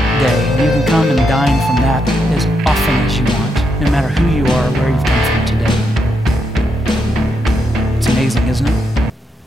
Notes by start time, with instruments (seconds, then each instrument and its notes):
Already playing: overdriven electric guitar A2
0.00 picked electric bass A1, overdriven electric guitar E3 A3
0.26 picked electric bass A1, overdriven electric guitar A2 E3, open hi-hat
0.31 electric slide guitar C5
0.58 overdriven electric guitar A2 E3, electric slide guitar C5
0.87 overdriven electric guitar A2 E3, electric slide guitar A4, snare, open hi-hat
1.02 electric slide guitar C5
1.17 picked electric bass A1, overdriven electric guitar A2 E3, electric slide guitar F5, kick
1.46 picked electric bass A1, overdriven electric guitar A2 E3, electric slide guitar A5, kick, open hi-hat
1.77 picked electric bass A1, overdriven electric guitar A2 E3, kick
2.06 overdriven electric guitar A2 E3, snare, open hi-hat
2.37 overdriven electric guitar A2 E3
2.66 picked electric bass G1, overdriven electric guitar G2 D3 G3, kick, open hi-hat
2.96 overdriven electric guitar G2 D3
3.26 overdriven electric guitar G2 D3, snare, open hi-hat
3.56 picked electric bass G1, overdriven electric guitar G2 D3, kick
3.86 picked electric bass D2, overdriven electric guitar G2 D3, kick, open hi-hat
4.17 picked electric bass E1, overdriven electric guitar G2 D3, kick
4.46 overdriven electric guitar G2 D3, snare, open hi-hat
4.76 picked electric bass D2, overdriven electric guitar G2 D3
5.06 picked electric bass D1, overdriven electric guitar D2 A2 D3, kick, open hi-hat
5.36 overdriven electric guitar D2 A2
5.66 overdriven electric guitar D2 A2, snare, open hi-hat
5.96 picked electric bass D1, overdriven electric guitar D2 A2, kick
6.26 picked electric bass D1, overdriven electric guitar D2 A2, kick, open hi-hat
6.56 picked electric bass D1, overdriven electric guitar D2 A2, kick
6.86 overdriven electric guitar D2 A2, snare, open hi-hat
7.16 overdriven electric guitar D2 A2
7.46 picked electric bass D1, overdriven electric guitar D2 A2, kick, open hi-hat
7.76 overdriven electric guitar D2 A2
8.06 overdriven electric guitar D2 A2, snare, open hi-hat
8.36 picked electric bass D1, overdriven electric guitar D2 A2, kick
8.65 picked electric bass A1, overdriven electric guitar D2 A2, kick, open hi-hat
8.96 picked electric bass C#2, overdriven electric guitar D2 A2, kick